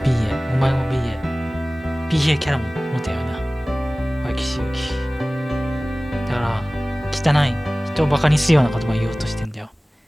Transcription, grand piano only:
0.00 1.23 E3 medium
0.00 0.31 D4 loud
0.00 0.31 G4 loud
0.00 0.31 B4 loud
0.00 0.31 E5 loud
0.31 0.55 D4 loud
0.31 0.56 G4 loud
0.31 0.56 B4 loud
0.31 0.56 E5 loud
0.61 0.86 D4 loud
0.61 0.86 G4 loud
0.61 0.86 B4 loud
0.61 0.86 E5 loud
0.91 1.16 D4 medium
0.91 1.16 G4 medium
0.91 1.16 B4 medium
0.91 1.17 E5 medium
1.23 2.11 E3 medium
1.23 1.47 B3 loud
1.23 1.48 G4 medium
1.23 1.48 E5 loud
1.53 1.78 B3 medium
1.53 1.78 G4 medium
1.53 1.78 E5 medium
1.83 2.08 B3 medium
1.83 2.08 G4 medium
1.83 2.08 E5 loud
2.14 2.39 B3 medium
2.14 2.39 G4 medium
2.14 2.39 A4 medium
2.45 2.70 B3 medium
2.45 2.70 G4 medium
2.45 2.70 E5 medium
2.75 3.00 B3 loud
2.75 3.00 G4 loud
2.75 3.00 A4 loud
3.05 3.30 B3 loud
3.05 3.31 G4 loud
3.05 3.31 E5 loud
3.36 3.62 B3 medium
3.36 3.62 G4 medium
3.36 3.61 E5 medium
3.67 4.55 C3 medium
3.67 3.92 C4 loud
3.67 3.92 G4 loud
3.67 3.92 D5 loud
3.98 4.23 C4 medium
3.98 4.23 G4 medium
3.98 4.23 D5 medium
4.28 4.53 C4 medium
4.28 4.53 G4 medium
4.28 4.53 D5 medium
4.59 4.84 C4 medium
4.59 4.84 G4 medium
4.59 4.84 B4 medium
4.89 5.14 C4 medium
4.89 5.14 G4 medium
4.89 5.14 B4 medium
5.20 5.45 C4 loud
5.20 5.45 G4 loud
5.20 5.45 D5 loud
5.50 5.75 C4 loud
5.50 5.75 G4 loud
5.50 5.75 D5 loud
5.81 6.07 C4 medium
5.81 6.07 G4 medium
5.81 6.06 D5 medium
6.12 7.00 G2 medium
6.12 6.37 B3 loud
6.12 6.37 G4 loud
6.12 6.37 D5 loud
6.42 6.67 B3 medium
6.42 6.67 G4 medium
6.42 6.67 D5 medium
6.73 6.98 B3 medium
6.73 6.98 G4 medium
6.73 6.98 D5 loud
7.03 7.28 B3 medium
7.03 7.28 G4 medium
7.03 7.29 D5 medium
7.34 7.59 B3 medium
7.34 7.59 G4 medium
7.34 7.60 D5 medium
7.65 7.90 B3 loud
7.65 7.90 G4 medium
7.65 7.90 D5 loud
7.95 8.21 B3 loud
7.95 8.21 G4 loud
7.95 8.21 D5 loud
8.26 8.51 B3 medium
8.26 8.51 G4 medium
8.26 8.51 B4 medium
8.57 9.45 A2 medium
8.57 8.82 A3 loud
8.57 8.82 G4 medium
8.57 8.82 C5 loud
8.88 9.13 A3 medium
8.88 9.13 G4 medium
8.88 9.13 C5 loud
9.18 9.43 A3 medium
9.18 9.43 G4 medium
9.18 9.43 C5 medium

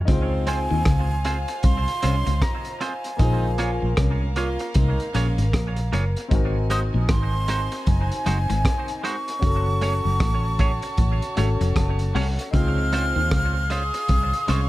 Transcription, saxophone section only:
0.08 1.21 F3 loud
0.08 1.21 G#3 loud
0.08 1.21 C4 loud
2.03 2.34 F3 medium
2.03 2.34 G#3 medium
2.03 2.34 C#4 medium
3.19 3.51 G#3 loud
3.19 3.50 C4 loud
3.19 3.50 D#4 loud
3.58 3.89 A#3 medium
3.58 3.89 C#4 medium
3.58 3.89 F4 medium
3.97 4.28 G#3 medium
3.97 4.28 A#3 medium
3.97 4.28 C#4 medium
4.36 4.67 A#3 medium
4.36 4.67 C#4 loud
4.36 4.67 F4 loud
4.75 5.06 G#3 medium
4.75 5.06 C4 medium
4.75 5.06 D#4 medium
5.14 5.45 G#3 loud
5.14 5.45 A#3 medium
5.14 5.45 C#4 loud
12.53 13.66 F3 loud
12.53 13.66 G#3 loud
12.53 13.66 C4 loud
14.47 14.69 F3 medium
14.47 14.69 G#3 medium
14.47 14.69 C#4 medium

